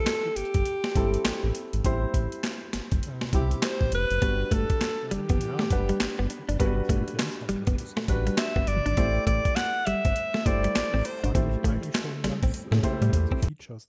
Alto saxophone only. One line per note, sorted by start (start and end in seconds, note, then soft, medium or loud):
0.00 0.38 A4 medium
0.36 1.55 G4 medium
3.35 3.67 G4 medium
3.65 3.94 C5 loud
3.95 4.55 B4 loud
4.54 5.07 A4 loud
5.07 5.13 A4 medium
5.12 6.30 G4 medium
8.09 8.40 B4 medium
8.38 8.69 E5 medium
8.67 9.26 D5 loud
9.26 9.57 D5 loud
9.55 9.87 F#5 loud
9.86 10.47 E5 loud
10.46 11.07 D5 loud
11.06 11.35 C5 medium